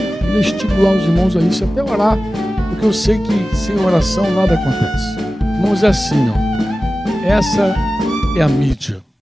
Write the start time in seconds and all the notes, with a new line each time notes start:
Already playing: D5
0.00 D#4
0.13 D#5
0.21 G2 D5, kick
0.44 C4 D#4 G4 D#5, snare
0.60 C5
0.68 D2 D5, kick, snare
0.80 snare
0.93 A3 D4 F#4
1.04 snare
1.16 A2, kick, snare
1.39 A3 D4 F#4, snare
1.51 snare
1.63 D2, kick
1.86 A3 D4 F#4 A#4, snare
1.98 snare
2.11 A2 A4, kick
2.22 snare
2.34 A3 D4 F#4 G4, snare
2.58 D2 F#4, kick
2.69 snare
2.81 A3 D4 F#4 A4, snare
3.05 A2 A#4, kick
3.29 A3 D4 F#4 C5, snare
3.53 D2, kick
3.65 snare
3.76 A3 D4 F#4 D5, snare
3.84 C5
3.88 D5, snare
4.00 A2 C5, kick
4.23 A3 D4 F#4 D5, snare
4.46 D2 F#5, kick
4.56 G5, snare
4.62 F#5
4.70 A3 D4 F#4, snare
4.92 A2, kick
5.16 A3 D4 F#4, snare
5.41 A2 G5, kick
5.53 snare
5.64 A3 C4 E4, snare
5.76 snare
5.87 E2, kick
6.11 A3 C4 E4 A5, snare
6.35 A2 G5, kick
6.53 F#5
6.59 A3 C4 E4, snare
6.66 A5
6.82 E2 G5, kick
7.05 A3 C4 G4 A#5, snare
7.14 A5, snare
7.29 G2 A#5, kick
7.46 A5
7.52 A#3 D4 G4, snare
7.62 F#5 G5, snare
7.69 G5
7.75 D2 A#5, kick, snare
7.99 A#3 D4 G4, snare
8.08 D6
8.23 D2, kick
8.46 A3 D4 F#4, snare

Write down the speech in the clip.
Queria estimular os irmãos a isso, até orar, porque eu sei que sem oração nada acontece. Irmãos, é assim, ó. Essa é a mídia.